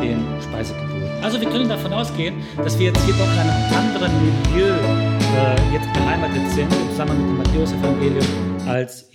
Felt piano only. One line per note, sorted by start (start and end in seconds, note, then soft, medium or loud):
0.00 1.04 D3 soft
0.00 1.38 A3 medium
0.00 1.38 D4 soft
0.00 1.38 E4 soft
0.00 1.38 D5 medium
1.44 2.52 A3 medium
1.44 2.52 D4 medium
1.44 2.52 E4 medium
1.44 2.53 D5 medium
2.57 2.93 A3 medium
2.57 2.93 D4 medium
2.57 2.94 E4 medium
2.57 2.94 D5 medium
2.94 4.04 A2 medium
2.94 3.66 A3 medium
2.94 3.66 C#4 medium
2.94 3.66 E4 medium
2.94 3.67 C#5 medium
3.70 4.77 A3 medium
3.70 4.77 C#4 medium
3.70 4.77 E4 medium
3.70 4.78 B4 medium
4.82 5.89 A3 medium
4.82 5.89 C#4 medium
4.82 5.90 E4 medium
4.82 5.90 C#5 medium
5.95 6.67 A3 medium
5.95 6.67 C#4 medium
5.95 6.67 F#4 medium
5.95 6.67 C#5 medium
6.70 7.77 A3 medium
6.70 7.77 C#4 medium
6.70 7.78 F#4 medium
6.70 7.78 C#5 medium
7.82 8.74 A3 medium
7.82 8.74 C#4 medium
7.82 8.74 F#4 medium
7.82 8.74 C#5 medium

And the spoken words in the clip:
den Speisegeboten. Also wir können davon ausgehen, dass wir jetzt hier doch in einem anderen Milieu äh, jetzt beheimatet sind im Zusammenhang mit dem Matthäusevangelium als